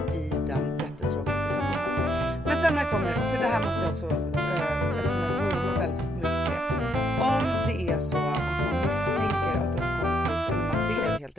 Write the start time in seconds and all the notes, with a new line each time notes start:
Already playing: C4 E4 A4 E5
0.08 E1, cajon bass, low conga
0.31 D2 D3 A3 D4 F#4 D5, cajon bass, muted conga, low conga
0.55 D3 A3 D4 F#4 D5, cajon bass, low conga
0.79 finger snap, cajon slap, high conga
1.02 F#1 A3 D4 F#4 B4, cajon bass, high conga
1.26 G1 G2 B3 D4 G4 D5, cajon bass, muted conga
1.50 B3 D4 G4 D5, cajon bass
1.60 G1 C#4
1.73 D4, finger snap, cajon slap, high conga
1.86 B3 D4 G4 D5, muted fingered electric bass stroke
1.97 E1 E3 B3 E4 G4 C5, cajon bass, low conga
2.04 E4 D5
2.21 B1, cajon bass, muted conga
2.45 E2 B3 E4 G4 D5, cajon slap, low conga
2.69 D4, finger snap, cajon slap, high conga
2.92 G#1 B3 E4 G4 D5, cajon bass, high conga
3.03 A#3
3.16 A1 A2 A3 C4 E4 C5, cajon bass, muted conga
3.39 A3 C4 E4 C5, cajon slap, muted conga
3.49 A1 D4
3.63 F#1 E4, finger snap, cajon slap, high conga
3.75 A3 C4 E4 C5
3.86 E1, cajon bass, low conga
4.10 D2 D3 A3 D4 F#4 D5, cajon bass, muted conga, low conga
4.33 D3 A3 D4 F4 F#4 D5, cajon bass, low conga
4.57 D4, finger snap, cajon slap, high conga
4.69 D2, high conga
4.81 F#1 A3 D4 F#4 B4, cajon bass, high conga
4.93 A#3
5.03 G1 G2 B3 D4 G4 D5, cajon bass, muted conga
5.09 B3
5.29 B3 D4 G4 D5, cajon bass
5.39 G1 D4
5.51 F#1 B3, finger snap, cajon slap, high conga
5.63 B3 D4 G4 D5, cajon slap
5.75 E1 E3 B3 E4 F#4 D5, cajon bass, low conga
5.82 G4
5.99 B1, cajon bass, muted conga
6.23 E2 B3 E4 G4 B4, cajon slap, low conga
6.46 D4, finger snap, cajon slap, high conga
6.70 D2 B3 E4 G4 D5, cajon bass, high conga
6.79 B1 A#3
6.93 A1 A2 A3 C4 E4 C5, cajon bass, muted conga
7.17 A3 C4 E4 C5, cajon bass, muted conga
7.28 A1 D4
7.40 F#1, finger snap, cajon slap, high conga
7.45 E4
7.53 A3 C4 E4 C5
7.64 E1, cajon bass, low conga
7.87 D2 D3 A3 D4 F#4 D5, cajon bass, muted conga, low conga
8.12 D3 A3 D4 F#4 D5, cajon bass, low conga
8.35 D2, finger snap, cajon slap, high conga
8.39 F4
8.59 A3 D4 F#4 D5, cajon bass, high conga
8.72 E2 C4
8.83 G1 G2 B3 D4 G4 D5, cajon bass, muted conga
9.06 B3 D4 G4 A4, cajon bass, muted conga
9.17 G1 G4
9.30 F#1 G4, finger snap, cajon slap, high conga
9.42 B3 D4 G4 D5, cajon slap
9.53 E1 E3 B3 E4 G4 C5, cajon bass, low conga
9.60 D5
9.78 B1 F4, cajon bass, muted conga
10.01 E2 B3 E4 G4 D5, cajon slap, low conga
10.25 E4, finger snap, cajon slap, high conga
10.48 G#1 B3 D4 E4 G4 D5, cajon bass, high conga
10.72 A1 A2 A3 C4 E4 F4 C5, cajon bass, muted conga
10.96 A3 C4 E4 B4, cajon slap, muted conga
11.06 A1 E4